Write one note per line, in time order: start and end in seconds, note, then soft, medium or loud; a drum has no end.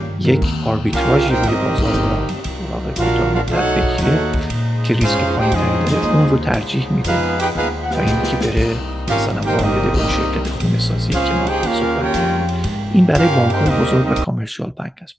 0.00 0.40 G2 medium
0.00 0.22 A#2 medium
0.00 0.22 C#3 medium
0.00 0.23 D#3 medium
0.00 0.22 G3 medium
0.00 0.23 A#3 medium
0.00 0.23 C#4 medium
0.00 0.23 G4 medium
0.25 0.40 G#3 medium
0.25 0.40 A#3 medium
0.25 0.41 C4 medium
0.25 0.41 D#4 medium
0.25 0.41 A#4 medium
0.25 high tom medium
0.40 0.91 D#2 medium
0.40 3.44 C3 medium
0.40 2.43 G3 medium
0.40 2.43 A#3 medium
0.40 2.43 G4 medium
0.40 kick medium
0.40 crash medium
0.93 1.42 C2 medium
0.93 1.26 C#4 loud
0.93 1.26 F4 medium
0.93 1.26 G4 medium
0.93 1.25 A#4 medium
0.93 1.26 F5 loud
0.93 kick soft
0.93 hi-hat pedal medium
0.93 ride medium
1.28 1.43 C4 medium
1.28 1.43 D#4 medium
1.28 1.44 D#4 medium
1.28 1.44 G4 medium
1.28 1.44 A#4 medium
1.28 1.44 C5 medium
1.28 1.44 G5 loud
1.28 ride medium
1.43 1.93 G#1 medium
1.43 1.79 G3 medium
1.43 1.78 C4 medium
1.43 1.80 C4 medium
1.43 1.78 D#4 medium
1.43 1.80 G4 medium
1.43 1.80 A#4 medium
1.43 1.80 D#5 loud
1.43 kick soft
1.43 ride medium
1.78 2.27 G3 medium
1.78 2.26 C4 medium
1.78 2.26 D#4 medium
1.78 kick loud
1.78 crash medium
1.83 2.29 C4 medium
1.83 2.29 G4 medium
1.83 2.29 A#4 medium
1.83 2.28 D#5 medium
1.93 2.27 G1 loud
1.93 hi-hat pedal medium
2.29 muted upright bass stroke soft
2.29 ride medium
2.44 2.95 C2 medium
2.44 3.46 F#3 medium
2.44 3.46 A#3 medium
2.44 3.46 D#4 medium
2.44 kick soft
2.44 ride medium
2.96 3.46 A#1 loud
2.96 3.30 D4 medium
2.96 3.29 F4 medium
2.96 3.30 F#4 loud
2.96 3.30 A#4 loud
2.96 3.30 F5 loud
2.96 kick soft
2.96 hi-hat pedal medium
2.96 ride medium
3.31 3.41 D4 medium
3.31 3.39 F4 medium
3.31 3.41 F#4 medium
3.31 3.41 A#4 medium
3.31 3.40 F5 loud
3.47 3.97 B1 medium
3.47 8.54 C#3 medium
3.47 4.49 A3 medium
3.47 3.96 A3 loud
3.47 4.48 B3 medium
3.47 6.50 D#4 medium
3.47 3.96 D#4 loud
3.47 3.97 D#4 loud
3.47 3.96 F#4 loud
3.47 3.97 A4 loud
3.47 3.96 C#5 loud
3.47 3.97 F#5 loud
3.47 kick soft
3.47 ride medium
3.83 kick medium
3.98 4.48 D#2 loud
3.98 4.40 A3 medium
3.98 4.40 D#4 medium
3.98 4.40 F#4 medium
3.98 4.40 C#5 medium
3.98 4.40 F#5 medium
3.98 kick soft
3.98 hi-hat pedal medium
3.98 ride medium
4.02 4.41 A4 medium
4.33 kick medium
4.33 ride medium
4.49 4.99 A#2 medium
4.49 6.52 G#3 medium
4.49 6.53 C5 medium
4.49 kick soft
4.49 ride medium
4.85 ride medium
5.01 5.17 G#2 medium
5.01 5.34 G#3 medium
5.01 5.34 C#4 medium
5.01 5.34 F4 medium
5.01 5.34 G#4 loud
5.01 5.34 C5 loud
5.01 5.34 F5 loud
5.01 kick soft
5.01 hi-hat pedal medium
5.01 ride medium
5.17 5.34 F2 medium
5.35 5.51 C#2 medium
5.35 5.52 D#4 medium
5.35 5.52 G4 medium
5.35 5.52 G#4 medium
5.35 5.52 C5 medium
5.35 5.52 G5 loud
5.52 6.01 F2 medium
5.52 5.87 F3 medium
5.52 5.87 G#3 medium
5.52 5.88 C#4 medium
5.52 5.87 D#4 medium
5.52 5.88 G#4 medium
5.52 5.87 C5 medium
5.52 5.87 D#5 loud
5.52 kick soft
5.52 ride medium
5.86 6.35 F3 medium
5.86 6.35 G#3 medium
5.86 6.35 D#4 medium
5.86 snare loud
5.86 ride medium
5.91 6.36 C#4 medium
5.91 6.37 G#4 medium
5.91 6.37 C5 medium
5.91 6.36 D#5 medium
6.02 6.52 D#2 loud
6.02 hi-hat pedal medium
6.53 7.03 C#2 medium
6.53 8.55 F3 medium
6.53 8.55 B3 medium
6.53 10.57 D#4 medium
6.53 kick soft
6.53 ride medium
7.04 7.54 F2 medium
7.04 7.38 G#3 medium
7.04 7.38 B3 medium
7.04 7.38 D#4 medium
7.04 7.38 F4 medium
7.04 7.38 G#4 medium
7.04 7.38 B4 loud
7.04 7.38 F5 loud
7.04 kick soft
7.04 hi-hat pedal medium
7.04 ride medium
7.39 7.48 D#4 medium
7.39 7.46 G4 medium
7.39 7.48 G#4 medium
7.39 7.48 B4 medium
7.39 7.48 G5 loud
7.39 ride medium
7.55 8.05 D#2 medium
7.55 7.67 G#3 medium
7.55 7.67 B3 medium
7.55 7.68 D#4 medium
7.55 7.67 F4 medium
7.55 7.68 G#4 medium
7.55 7.68 B4 medium
7.55 7.68 F5 loud
7.55 kick soft
7.83 7.91 F#5 medium
7.90 8.41 G#3 medium
7.90 8.42 B3 medium
7.90 8.43 F4 medium
7.90 8.41 G4 medium
7.90 8.43 B4 medium
7.90 8.43 D#5 medium
7.90 8.43 G5 loud
7.90 snare soft
8.06 8.56 C#2 loud
8.06 snare medium
8.06 hi-hat pedal medium
8.23 snare medium
8.41 snare loud
8.56 9.06 C2 medium
8.56 10.59 G3 medium
8.56 10.59 A#3 medium
8.56 11.59 C4 medium
8.56 kick medium
8.56 crash medium
9.07 9.57 G#1 medium
9.07 9.25 C#4 medium
9.07 9.24 F4 medium
9.07 9.25 G4 medium
9.07 9.25 A#4 medium
9.07 9.25 F5 loud
9.07 kick soft
9.07 hi-hat pedal medium
9.07 ride medium
9.42 9.59 A#3 medium
9.42 9.58 D#4 medium
9.42 9.59 D#4 medium
9.42 9.59 G4 medium
9.42 9.59 A#4 medium
9.42 9.59 C5 medium
9.42 9.59 G5 loud
9.42 ride medium
9.59 10.08 G1 medium
9.59 9.94 G3 medium
9.59 9.94 A#3 medium
9.59 9.96 C4 medium
9.59 9.94 D#4 medium
9.59 9.95 A#4 medium
9.59 9.95 D#5 loud
9.59 kick soft
9.59 ride medium
9.63 9.95 G4 medium
9.94 10.42 G3 medium
9.94 10.42 A#3 medium
9.94 10.43 C4 medium
9.94 10.42 D#4 medium
9.94 10.43 G4 medium
9.94 10.42 A#4 medium
9.94 10.43 D#5 medium
9.94 kick loud
9.94 crash medium
10.10 10.59 C2 medium
10.10 hi-hat pedal medium
10.45 snare soft
10.45 ride medium
10.60 11.10 A#1 medium
10.60 11.61 G#3 medium
10.60 11.62 A#3 medium
10.60 11.62 C#4 medium
10.60 kick soft
10.60 ride medium
11.12 11.61 C#2 medium
11.12 11.45 G#3 medium
11.12 11.45 C#4 medium
11.12 11.45 F4 medium
11.12 11.45 G#4 loud
11.12 11.45 C5 loud
11.12 11.45 F5 loud
11.12 kick soft
11.12 hi-hat pedal medium
11.12 ride medium
11.47 11.63 D#4 medium
11.47 11.63 G4 medium
11.47 11.63 G#4 medium
11.47 11.63 C5 medium
11.47 11.63 G5 loud
11.47 ride medium
11.63 12.12 D#2 medium
11.63 12.64 C#3 medium
11.63 12.64 G3 medium
11.63 11.98 A#3 medium
11.63 11.98 C#4 medium
11.63 12.64 C#4 medium
11.63 11.99 C#4 medium
11.63 11.98 F4 medium
11.63 12.64 F4 medium
11.63 11.99 G4 loud
11.63 11.99 A#4 medium
11.63 11.99 F5 loud
11.63 kick soft
11.63 ride medium
12.00 12.46 A#3 medium
12.00 12.46 C#4 medium
12.00 12.47 F4 medium
12.00 12.46 G4 medium
12.00 12.46 A#4 medium
12.00 12.47 C#5 medium
12.00 12.47 G5 loud
12.14 12.63 F2 loud
12.14 kick soft
12.14 hi-hat pedal medium
12.14 ride medium
12.49 ride medium
12.64 13.13 G#2 loud
12.64 14.24 C3 medium
12.64 14.24 G3 medium
12.64 14.24 A#3 medium
12.64 14.24 G4 loud
12.64 kick soft
12.64 ride medium
13.15 13.64 G2 medium
13.15 13.49 C#4 loud
13.15 13.48 F4 medium
13.15 13.49 G4 medium
13.15 13.49 A#4 loud
13.15 13.49 F5 loud
13.15 kick soft
13.15 hi-hat pedal medium
13.15 ride medium
13.50 13.66 C4 medium
13.50 13.66 D#4 medium
13.50 13.67 D#4 medium
13.50 13.66 G4 medium
13.50 13.67 A#4 medium
13.50 13.67 C5 medium
13.50 13.67 G5 loud
13.50 ride medium
13.66 14.15 D#2 medium
13.66 13.99 G3 medium
13.66 13.99 C4 medium
13.66 14.02 C4 medium
13.66 13.99 D#4 medium
13.66 14.02 G4 medium
13.66 14.02 A#4 medium
13.66 14.02 D#5 loud
13.66 kick soft
13.66 ride medium
14.00 14.24 G3 medium
14.00 14.24 C4 medium
14.00 14.24 D#4 medium
14.00 14.24 A#4 medium
14.04 14.24 G4 medium
14.04 14.24 D#5 medium
14.16 14.24 C2 loud
14.16 kick soft
14.16 hi-hat pedal medium
14.16 ride medium